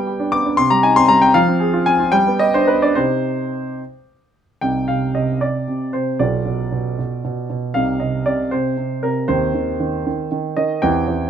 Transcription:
Already playing: G3 B3 G5
0.07 G4
0.20 D4
0.32 B3 D6
0.45 D4
0.57 C3 C6
0.70 G3 A#5
0.83 D#4 G#5
0.96 C4 C6
1.08 G3 A#5
1.22 C4 G5
1.34 F3 F5
1.48 C4
1.60 G#4
1.74 F4
1.86 C4 G#5
2.00 F4
2.12 G3 G5
2.27 B3
2.39 G4 D#5
2.54 D4 C5
2.68 B3 B4
2.82 D4 D5
2.95 C3 D#4 G4 C5
4.61 C2 C3 D#4 G4 G5
4.88 C3 F5
5.15 C3 D#5
5.41 C3 D5
5.68 C3
5.93 C3 C5
6.19 B1 B2 F4 G4 D5
6.46 B2
6.72 B2
6.99 B2
7.24 B2
7.50 B2
7.74 C2 C3 D#4 G4 F5
8.00 C3 D#5
8.26 C3 D5
8.51 C3 C5
8.77 C3
9.03 C3 A#4
9.28 D#2 D#3 C4 G4 C5
9.55 D#3
9.80 D#3
10.07 D#3
10.32 D#3
10.57 D#3 D#5
10.82 E2 E3 C4 G4 G5
11.08 E3

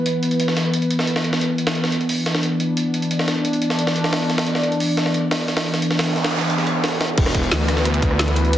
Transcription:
Already playing: E3 B3 B4
0.06 closed hi-hat
0.23 closed hi-hat
0.31 closed hi-hat
0.40 closed hi-hat
0.48 snare
0.57 snare, closed hi-hat
0.74 closed hi-hat
0.82 closed hi-hat
0.91 closed hi-hat
0.99 snare
1.07 closed hi-hat
1.16 snare
1.24 closed hi-hat
1.33 snare
1.41 closed hi-hat
1.58 closed hi-hat
1.67 snare, closed hi-hat
1.75 D4, closed hi-hat
1.84 snare
1.92 closed hi-hat
2.01 closed hi-hat
2.09 open hi-hat
2.26 snare, closed hi-hat
2.35 snare
2.43 closed hi-hat
2.60 closed hi-hat
2.77 closed hi-hat
2.94 closed hi-hat
3.02 closed hi-hat
3.11 closed hi-hat
3.19 snare
3.28 snare, closed hi-hat
3.45 closed hi-hat
3.53 closed hi-hat
3.62 closed hi-hat
3.70 snare
3.79 closed hi-hat
3.87 snare
3.96 closed hi-hat
4.04 snare
4.13 snare, open hi-hat
4.30 snare, closed hi-hat
4.38 snare, open hi-hat
4.47 closed hi-hat
4.55 snare
4.63 closed hi-hat
4.72 closed hi-hat
4.80 open hi-hat
4.97 snare, closed hi-hat
5.06 snare
5.14 closed hi-hat
5.31 snare, open hi-hat
5.48 snare, closed hi-hat
5.57 snare, open hi-hat
5.74 snare, closed hi-hat
5.82 closed hi-hat, noise sweep
5.91 snare
5.99 snare, open hi-hat
6.16 snare, closed hi-hat
6.24 snare, open hi-hat
6.41 snare, closed hi-hat
6.50 closed hi-hat
6.58 snare
6.67 closed hi-hat
6.84 snare, open hi-hat
7.01 snare, open hi-hat
7.18 E1 E3 B3 B4, kick, closed hi-hat, crash
7.26 cross-stick, snare, closed hi-hat
7.35 kick, closed hi-hat
7.43 closed hi-hat
7.51 D2, snare, closed hi-hat, open hi-hat
7.68 cross-stick, snare, closed hi-hat, open hi-hat
7.77 snare
7.85 cross-stick, closed hi-hat
7.94 closed hi-hat
8.02 D2, kick, closed hi-hat
8.11 cross-stick
8.19 snare, closed hi-hat
8.28 closed hi-hat
8.36 closed hi-hat, open hi-hat
8.45 closed hi-hat
8.53 closed hi-hat

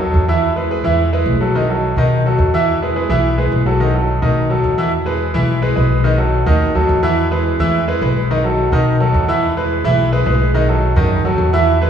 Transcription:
Already playing: D#2
0.00 F#3 F#4 A4
0.14 E2
0.28 E3 E4 E5
0.56 G#3 G#4 B4
0.70 G#3 G#4 B4
0.84 E2 E3 E4 E5
1.13 G#3 G#4 B4
1.26 B1
1.41 F#3 F#4 A4
1.55 D#3 D#4 D#5
1.69 F#3 F#4 A4
1.96 B2 D#3 D#4 D#5
2.26 F#3 F#4 A4
2.39 E2
2.54 E3 E4 E5
2.82 G#3 G#4 B4
2.96 G#3 G#4 B4
3.09 B1 E3 E4 E5
3.38 G#3 G#4 B4
3.52 B1
3.66 F#3 F#4 A4
3.80 D#3 D#4 D#5
3.94 F#3 F#4 A4
4.22 B2 D#3 D#4 D#5
4.50 F#3 F#4 A4
4.64 E2
4.78 E3 E4 E5
5.06 G#3 G#4 B4
5.34 B1 E3 E4 E5
5.62 G#3 G#4 B4
5.76 B1 G#3 G#4 B4
6.04 D#3 D#4 D#5
6.18 F#3 F#4 A4
6.46 D#2 D#3 D#4 D#5
6.75 D#2 F#3 F#4 A4
6.89 E2
7.03 E3 E4 E5
7.31 G#3 G#4 B4
7.59 E2 E3 E4 E5
7.88 G#3 G#4 B4
8.01 B1 G#3 G#4 B4
8.31 D#3 D#4 D#5
8.44 F#3 F#4 A4
8.72 B2 D#3 D#4 D#5
9.00 F#3 F#4 A4
9.14 E2
9.28 E3 E4 E5
9.57 G#3 G#4 B4
9.84 B1 E3 E4 E5
10.12 G#3 G#4 B4
10.26 B1 G#3 G#4 B4
10.54 D#3 D#4 D#5
10.68 F#3 F#4 A4
10.96 F#2 D#3 D#4 D#5
11.24 F#2 F#3 F#4 A4
11.38 E2
11.53 E3 E4 E5
11.81 G#3 G#4 B4

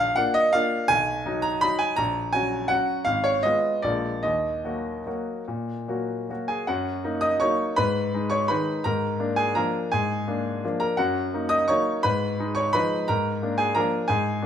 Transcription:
Already playing: A#1 F5
0.16 A#3 D4 F4 F#5
0.34 D#5
0.53 A#3 D4 F4 F5
0.88 B1 G#5
1.26 F#3 D#4
1.42 A#5
1.61 F#3 D#4 B5
1.79 G#5
1.96 A#1 A#5
2.33 F#3 C#4 F#4 G#5
2.68 F#3 C#4 F#4 F#5
3.05 G#1 F5
3.24 C#5
3.43 G#3 B3 F4 D#5
3.82 A#1 G#3 A#3 F4 D5
4.23 D#2 D#5
4.64 F#3 A#3 F#4
5.06 F#3 A#3 F#4
5.48 A#2
5.88 F#3 A#3 F#4
6.29 F#3 A#3 F#4
6.48 G#4 G#5
6.67 F#2 F#4 F#5
7.04 A#3 D#4
7.21 D#5 D#6
7.40 F#3 A#3 D#4 C#5 C#6
7.76 G#2 B4 B5
8.14 G#3 D#4
8.30 C#5 C#6
8.48 D#3 G#3 D#4 B4 B5
8.84 G#2 A#4 A#5
9.19 A#3 D4
9.36 G#4 G#5
9.55 F3 A#3 D4 A#4 A#5
9.92 G#2 G#4 G#5
10.28 A#3 D4
10.64 F3 A#3 D4
10.80 A#4 A#5
10.97 F#2 F#4 F#5
11.34 A#3 D#4
11.49 D#5 D#6
11.68 F#3 A#3 D#4 C#5 C#6
12.03 G#2 B4 B5
12.40 G#3 D#4
12.55 C#5 C#6
12.73 F3 G#3 D#4 B4 B5
13.08 G#2 A#4 A#5
13.42 A#3 D4
13.58 G#4 G#5
13.75 F3 A#3 D4 A#4 A#5
14.08 G#2 G#4 G#5
14.42 A#3 D4

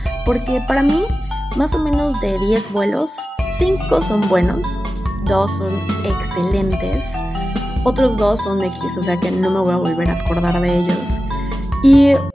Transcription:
0.06 E1 E5 G5, kick, closed hi-hat
0.26 E1 E5, kick, closed hi-hat
0.33 closed hi-hat
0.40 closed hi-hat
0.47 F#5 A5, closed hi-hat
0.68 G5, open hi-hat
0.89 G5, snare, hi-hat pedal
1.10 G1, kick, closed hi-hat
1.31 A5, closed hi-hat
1.51 cross-stick, closed hi-hat
1.62 closed hi-hat
1.72 E1 B5, kick, closed hi-hat
1.93 E1 G5, kick, closed hi-hat
1.98 closed hi-hat
2.04 closed hi-hat
2.09 closed hi-hat
2.14 B5, closed hi-hat
2.35 B5, open hi-hat
2.56 snare, hi-hat pedal
2.66 cross-stick
2.76 A5, closed hi-hat
2.98 closed hi-hat
3.18 G5, closed hi-hat
3.38 F#1 F#2 E5, kick, closed hi-hat
3.60 F#1 C#3 E5, kick, closed hi-hat
3.67 closed hi-hat
3.74 closed hi-hat
3.80 E3 F#5, closed hi-hat
4.01 F#3 E5 A5, cross-stick, closed hi-hat
4.22 A3 A5, snare
4.43 F#1 F#2, kick, closed hi-hat
4.64 C#3 B5, closed hi-hat
4.85 cross-stick, closed hi-hat
4.95 closed hi-hat
5.06 F#1 F#2 C#6, kick, closed hi-hat
5.26 F#2 C#3 A5, kick, closed hi-hat
5.33 closed hi-hat
5.40 closed hi-hat
5.47 E3 C#6, closed hi-hat
5.68 F#3 E5, open hi-hat
5.89 A3 E6, snare, hi-hat pedal
5.99 cross-stick
6.10 F#1 F#2 F#5 C#6, kick, closed hi-hat
6.31 C#3 B5, closed hi-hat
6.51 F#1, kick, closed hi-hat
6.62 closed hi-hat
6.72 E1 E2 E5 G5, kick, closed hi-hat
6.93 E1 B2 E5, kick, closed hi-hat
7.00 closed hi-hat
7.07 closed hi-hat
7.14 E3 F#5 A5, closed hi-hat
7.35 G3 G5, open hi-hat
7.55 B3 G5, snare, hi-hat pedal
7.76 G1 E2, kick, closed hi-hat
7.97 B2 A5, closed hi-hat
8.18 cross-stick, closed hi-hat, open hi-hat
8.29 closed hi-hat
8.39 E2 B5, closed hi-hat
8.60 B2 G5, closed hi-hat
8.65 closed hi-hat
8.70 closed hi-hat
8.76 closed hi-hat
8.80 E3 B5, closed hi-hat
9.01 G3 B5, closed hi-hat
9.22 B3, snare
9.33 cross-stick
9.43 E2 A5, closed hi-hat
9.64 B2, closed hi-hat
9.85 G5, closed hi-hat
10.05 F#1 F#2 E5, kick, closed hi-hat
10.26 F#1 C#3 E5, kick, closed hi-hat
10.33 closed hi-hat
10.40 closed hi-hat
10.47 E3 F#5, closed hi-hat
10.68 F#3 E5 A5, open hi-hat
10.89 A3 A5, snare, hi-hat pedal
11.10 F#1 F#2, kick, closed hi-hat
11.30 C#3 B5, closed hi-hat
11.52 cross-stick, closed hi-hat
11.62 closed hi-hat
11.72 F#1 F#2 C#6, kick, closed hi-hat
11.93 F#2 C#3 A5, kick, cross-stick, closed hi-hat
12.00 closed hi-hat
12.07 closed hi-hat
12.14 E3 C#6, closed hi-hat

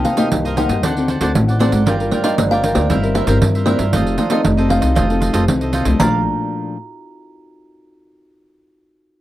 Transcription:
Already playing: C3 A#3 D#4 G4
0.05 D#4 A#4 C5 D#5 F5, pandeiro
0.17 A#3 D#4 G4 A#4 C5 D#5, pandeiro
0.32 C2 G2, pandeiro
0.45 A#4 C5 D#5, pandeiro
0.56 A#3 D#4 G4 A#4 C5 D#5 F#5, pandeiro
0.69 G2 A#4 C5 D#5, pandeiro
0.83 D2 D3 C4 D4 F#4 A4 C5 D5 F#5, pandeiro
0.97 C4 F#4 A4, pandeiro
1.08 D4 C5 D5 F#5, pandeiro
1.21 D2 C4 D4 F#4 A4 C5 D5 F#5, pandeiro
1.35 A1 A2, pandeiro
1.48 C5 D5 F#5, pandeiro
1.59 C4 D4 F#4 A4 C5 D5 F#5, pandeiro
1.72 G#1 C5 D5 F#5, pandeiro
1.86 G1 G3 D4 F4 A#4 D5 G5, pandeiro
2.00 D4 F4 A#4, pandeiro
2.12 F4 A#4 D5 G5, pandeiro
2.24 D4 F4 A#4 D5 D#5 G5, pandeiro
2.37 G1 D3 D5, pandeiro
2.51 A#4 D5 F5 G5, pandeiro
2.63 D4 F4 A#4 D5 G5, pandeiro
2.75 D2 A#4 D5 G5, pandeiro
2.89 G1 G3 C4 E4 A#4 C5 E5, pandeiro
3.02 C4 E4 A#4, pandeiro
3.15 E4 A#4 C5 E5, pandeiro
3.27 G1 C4 E4 A#4 C5 E5, pandeiro
3.42 G2 G3, pandeiro
3.55 A#4 C5 E5, pandeiro
3.66 C4 E4 A#4 C5 D5 E5, pandeiro
3.78 G2 A#4 C5 E5, pandeiro
3.93 F1 F3 C4 D#4 F4 A4 C5 D#5, pandeiro
4.07 pandeiro
4.17 F4 A4 C5 D5 D#5, pandeiro
4.30 C4 D#4 F4 A4 C5 D#5, pandeiro
4.44 F1 C3, pandeiro
4.57 C4 D#4 A4 C5 D#5, pandeiro
4.69 F4 A4 C5 D#5 F5, pandeiro
4.81 C2 C4 D#4 A4 C5 D#5, pandeiro
4.95 F1 F3 F4 A4 C5 D#5, pandeiro
5.10 C4 D#4 A4, pandeiro
5.20 F4 A4 C5 D#5, pandeiro
5.33 F1 F4 A4 C5 D#5, pandeiro
5.48 C2 C3 C4 D#4 A4, pandeiro
5.61 A4 C5 D#5, pandeiro
5.73 F4 A4 C5 D#5, pandeiro
5.85 C2 F3 A3 D4 A4 C5 D#5, pandeiro
5.99 A#1 A#2 F3 A3 D4 A#4 D5 F5 A5 A#5, pandeiro

